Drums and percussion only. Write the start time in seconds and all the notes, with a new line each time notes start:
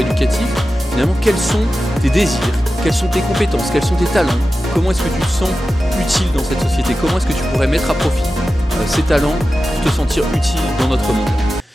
0.10 kick, closed hi-hat, shaker
0.22 closed hi-hat
0.34 cross-stick, open hi-hat, ride, shaker
0.45 closed hi-hat, shaker
0.57 kick, clap, closed hi-hat, shaker
0.68 closed hi-hat, shaker
0.80 open hi-hat, ride, shaker
0.92 closed hi-hat, shaker
1.03 kick, closed hi-hat, shaker
1.15 closed hi-hat
1.26 clap, open hi-hat, ride, shaker
1.38 closed hi-hat, shaker
1.50 kick, clap, closed hi-hat, shaker
1.61 closed hi-hat
1.73 open hi-hat, ride, shaker
1.85 shaker
1.96 kick, closed hi-hat, shaker
2.08 closed hi-hat
2.20 open hi-hat, ride, shaker
2.31 shaker
2.43 kick, clap, closed hi-hat, shaker
2.55 closed hi-hat, shaker
2.66 cross-stick, open hi-hat, ride, shaker
2.78 closed hi-hat, shaker
2.89 kick, closed hi-hat, shaker
3.01 closed hi-hat
3.12 clap, open hi-hat, ride, shaker
3.24 shaker
3.36 kick, clap, closed hi-hat, shaker
3.47 closed hi-hat
3.59 open hi-hat, ride, shaker
3.71 closed hi-hat, shaker
3.82 kick, closed hi-hat, shaker
3.94 closed hi-hat
4.06 cross-stick, open hi-hat, ride, shaker
4.17 closed hi-hat, shaker
4.29 kick, clap, closed hi-hat, shaker
4.41 closed hi-hat, shaker
4.52 open hi-hat, ride, shaker
4.64 closed hi-hat, shaker
4.75 kick, closed hi-hat, shaker
4.87 closed hi-hat
4.99 clap, open hi-hat, ride, shaker
5.10 closed hi-hat, shaker
5.22 kick, clap, closed hi-hat, shaker
5.34 closed hi-hat
5.45 open hi-hat, ride, shaker
5.57 closed hi-hat, shaker
5.68 kick, closed hi-hat, shaker
5.80 closed hi-hat
5.92 open hi-hat, ride, shaker
6.03 closed hi-hat, shaker
6.15 kick, clap, closed hi-hat, shaker
6.27 closed hi-hat, shaker
6.38 cross-stick, open hi-hat, ride, shaker
6.50 closed hi-hat, shaker
6.62 kick, closed hi-hat, shaker
6.73 closed hi-hat
6.85 clap, open hi-hat, ride, shaker
6.96 closed hi-hat, shaker
7.08 kick, clap, closed hi-hat, shaker
7.20 closed hi-hat
7.31 open hi-hat, ride, shaker
7.43 closed hi-hat, shaker
7.55 kick, closed hi-hat, shaker
7.66 closed hi-hat
7.78 cross-stick, open hi-hat, ride, shaker
7.90 closed hi-hat, shaker
8.01 kick, clap, closed hi-hat, shaker
8.13 closed hi-hat, shaker
8.24 open hi-hat, ride, shaker
8.36 closed hi-hat, shaker
8.48 kick, closed hi-hat, shaker
8.59 closed hi-hat
8.71 clap, open hi-hat, ride, shaker
8.83 closed hi-hat, shaker
8.94 kick, clap, closed hi-hat, shaker
9.06 closed hi-hat
9.17 open hi-hat, ride, shaker
9.29 closed hi-hat, shaker
9.41 kick, closed hi-hat, shaker
9.52 closed hi-hat
9.64 open hi-hat, ride, shaker
9.76 closed hi-hat, shaker
9.87 kick, clap, closed hi-hat, shaker
9.99 closed hi-hat, shaker
10.10 cross-stick, open hi-hat, ride, shaker
10.22 closed hi-hat, shaker
10.34 kick, closed hi-hat, shaker
10.45 closed hi-hat, shaker
10.57 clap, open hi-hat, ride, shaker
10.69 cross-stick, closed hi-hat, shaker
10.80 kick, clap, closed hi-hat, shaker
10.92 closed hi-hat
11.03 open hi-hat, ride, shaker
11.15 closed hi-hat, shaker
11.27 kick, snare, closed hi-hat, shaker
11.38 snare, closed hi-hat
11.50 open hi-hat, ride, shaker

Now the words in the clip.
éducatif. Finalement, quels sont tes désirs, quelles sont tes compétences, quels sont tes talents? Comment est-ce que tu te sens utile dans cette société? Comment est-ce que tu pourrais mettre à profit euh, ces talents pour te sentir utile dans notre monde?